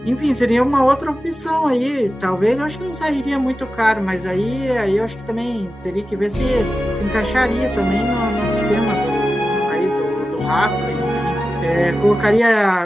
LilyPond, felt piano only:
\new Staff \with { instrumentName = "Felt piano" } { \time 3/4 \key des \major \tempo 4 = 89 \tuplet 3/2 { <des, des'>8 aes,8 des'8 ees'8 aes'8 ees'8 aes'8 ees'8 des'8 } | \tuplet 3/2 { des,8 des8 des'8 ges'8 bes'8 ges'8 bes'8 ges'8 des'8 } | \tuplet 3/2 { des,8 des8 des'8 ges'8 bes'8 ges'8 bes'8 ges'8 des'8 } | des,16 ees'16 des''16 aes'16 ges'16 aes'16 bes'16 aes'16 des'16 aes'16 ees'16 aes'16 |
des,16 ees'16 des''16 aes'16 ges'16 aes'16 bes'16 aes'16 des'16 aes'16 ees'16 aes'16 | des,16 ges'16 des''16 bes'16 aes'16 bes'16 ces''16 bes'16 des'16 bes'16 ges'16 bes'16 | }